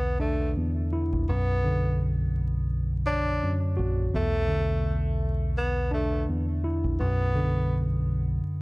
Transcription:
0.00 0.53 B1 loud
0.00 0.57 E2 loud
0.00 1.27 D3 medium
0.00 0.18 B3 medium
0.20 0.53 A3 medium
0.20 1.28 D4 medium
0.58 1.29 E2 medium
0.93 1.28 E4 medium
1.13 1.25 A#1 medium
1.29 3.39 B1 loud
1.29 3.41 F#2 medium
1.29 2.16 B3 medium
1.64 4.14 D3 medium
3.06 3.58 D4 medium
3.06 4.14 C#5 medium
3.43 4.14 F#2 medium
3.77 4.07 A#1 medium
3.77 4.13 F#4 medium
4.14 6.25 B1 loud
4.14 6.28 E2 loud
4.14 5.02 A3 loud
4.48 6.99 D3 medium
5.58 5.90 B3 medium
5.91 6.25 A3 medium
5.91 6.99 D4 medium
6.29 7.00 E2 medium
6.64 7.00 E4 medium
6.84 6.97 A#1 medium
7.00 8.39 B1 loud
7.00 8.61 F#2 medium
7.00 7.87 B3 loud
7.35 8.61 D3 medium

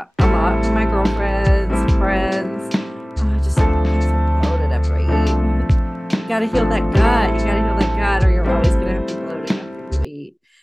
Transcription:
0.19 1.85 A1 loud
0.19 1.55 G3 loud
0.19 1.56 A3 medium
0.19 1.56 C4 medium
0.19 1.57 E4 loud
0.19 kick medium
0.19 closed hi-hat medium
0.23 1.57 A4 loud
0.63 shaker soft
1.05 snare loud
1.05 closed hi-hat medium
1.45 kick medium
1.45 shaker soft
1.70 3.22 G3 medium
1.70 3.22 A3 medium
1.70 3.23 C4 medium
1.70 3.23 E4 medium
1.70 3.24 G4 medium
1.88 2.25 G1 medium
1.88 kick medium
1.88 closed hi-hat medium
2.32 closed hi-hat soft
2.32 shaker soft
2.71 snare loud
2.71 closed hi-hat medium
3.16 3.52 C#2 medium
3.16 shaker soft
3.56 5.28 D2 medium
3.56 4.93 F3 loud
3.56 4.93 A3 loud
3.56 4.94 C4 medium
3.56 4.94 D4 medium
3.56 4.95 A4 loud
3.56 kick loud
3.56 closed hi-hat medium
3.85 snare soft
4.01 shaker soft
4.43 snare loud
4.43 closed hi-hat medium
4.84 shaker soft
5.08 6.42 F3 medium
5.08 6.42 A3 medium
5.08 6.43 C4 medium
5.08 6.43 D4 medium
5.08 6.44 A4 medium
5.27 5.63 C2 medium
5.27 closed hi-hat medium
5.69 kick medium
5.69 closed hi-hat soft
5.69 shaker soft
6.10 snare loud
6.10 closed hi-hat medium
6.53 6.90 G#1 medium
6.53 6.92 F3 medium
6.53 6.93 A3 medium
6.53 6.93 C4 medium
6.53 6.94 D4 medium
6.53 6.94 A4 medium
6.53 shaker soft
6.93 8.61 A1 loud
6.93 8.30 G3 loud
6.93 8.31 A3 loud
6.93 8.32 C4 medium
6.93 8.32 E4 loud
6.93 7.04 G4 loud
6.93 kick loud
6.93 closed hi-hat medium
7.04 8.36 A4 loud
7.39 shaker soft
7.81 snare medium
7.81 closed hi-hat medium
8.21 kick medium
8.21 shaker soft
8.44 9.97 G3 medium
8.44 9.98 A3 medium
8.44 9.98 C4 medium
8.44 9.99 E4 medium
8.49 9.99 C5 medium
8.64 9.01 G1 medium
8.64 kick medium
8.64 closed hi-hat medium
9.08 closed hi-hat soft
9.08 shaker soft
9.47 snare loud
9.47 closed hi-hat medium
9.91 10.05 C#2 medium
9.91 shaker soft

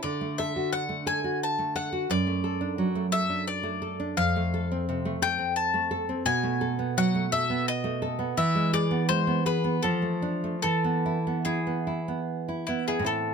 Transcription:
0.03 2.06 D3 medium
0.03 0.35 D5 medium
0.21 0.49 A3 soft
0.38 0.56 A4 medium
0.38 0.70 E5 medium
0.56 0.83 F#4 soft
0.73 1.00 D4 soft
0.73 1.05 F#5 medium
0.89 1.17 A3 soft
1.07 1.24 A4 medium
1.07 1.39 G#5 medium
1.24 1.75 F#4 soft
1.43 1.74 A5 medium
1.59 1.86 A3 soft
1.75 1.92 A4 soft
1.75 2.07 F#5 medium
1.93 2.10 F#4 soft
2.10 4.14 F#2 medium
2.10 3.09 D5 medium
2.27 2.55 A3 soft
2.44 2.72 A4 medium
2.61 2.89 D4 medium
2.78 3.06 F#3 medium
2.95 3.23 A3 soft
3.12 3.40 A4 medium
3.12 3.44 E5 medium
3.30 3.86 D4 soft
3.48 4.14 D5 medium
3.63 3.92 A3 medium
3.82 4.10 A4 medium
4.00 4.17 D4 medium
4.17 6.22 F2 medium
4.17 5.18 F5 medium
4.36 4.64 A3 medium
4.54 4.81 A4 medium
4.72 4.99 C4 medium
4.89 5.16 C3 medium
5.05 5.32 A3 medium
5.22 5.49 A4 medium
5.22 5.54 G5 loud
5.39 5.94 C4 medium
5.56 6.22 A5 medium
5.74 6.02 A3 medium
5.91 6.19 A4 medium
6.09 6.27 C4 medium
6.25 8.34 B2 medium
6.25 6.93 G#5 loud
6.43 6.72 A3 medium
6.61 6.90 A4 medium
6.79 7.07 B3 medium
6.97 7.25 F#3 medium
6.97 7.30 F#5 loud
7.15 7.43 A3 medium
7.32 7.61 A4 medium
7.32 7.65 E5 loud
7.50 8.06 B3 medium
7.68 8.34 D#5 loud
7.84 8.13 A3 medium
8.02 8.31 A4 medium
8.19 8.37 B3 medium
8.37 9.79 E3 medium
8.37 8.71 E5 medium
8.55 8.84 G#3 medium
8.73 9.02 G#4 medium
8.73 9.07 D5 medium
8.91 9.20 B3 medium
9.09 9.39 G#3 medium
9.09 9.43 C5 loud
9.27 9.57 B3 medium
9.46 9.76 G#4 medium
9.46 9.81 B4 medium
9.64 9.83 B3 medium
9.83 10.61 F3 medium
9.83 10.58 A4 medium
10.02 10.34 A3 medium
10.22 10.55 D4 medium
10.44 10.64 A3 soft
10.62 13.03 E3 medium
10.62 11.41 A4 medium
10.84 11.17 B3 medium
11.06 11.38 E4 medium
11.27 11.59 B3 medium
11.45 11.78 E4 medium
11.45 12.64 G#4 medium
11.67 11.99 B3 medium
11.87 12.19 E4 medium
12.08 12.67 B3 medium
12.49 12.80 E4 soft
12.67 12.99 B3 medium
12.67 12.86 E4 medium
12.88 13.03 E4 medium
12.88 13.05 G#4 medium
12.99 13.33 A2 medium
12.99 13.33 C4 soft
13.04 13.33 E4 soft
13.04 13.33 A4 medium

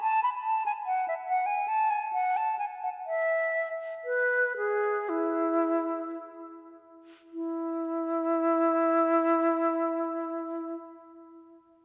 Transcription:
0.02 0.22 A5 medium
0.23 0.29 B5 medium
0.44 0.64 A5 medium
0.66 0.72 G#5 medium
0.86 1.06 F#5 medium
1.08 1.14 E5 medium
1.28 1.48 F#5 medium
1.46 1.69 G#5 medium
1.68 1.92 A5 medium
1.90 2.12 G#5 medium
2.13 2.38 F#5 medium
2.37 2.58 A5 medium
2.59 2.65 G#5 medium
2.83 2.89 F#5 soft
3.06 3.69 E5 medium
4.05 4.53 B4 medium
4.57 5.11 G#4 medium
5.09 6.18 E4 medium
7.33 10.75 E4 medium

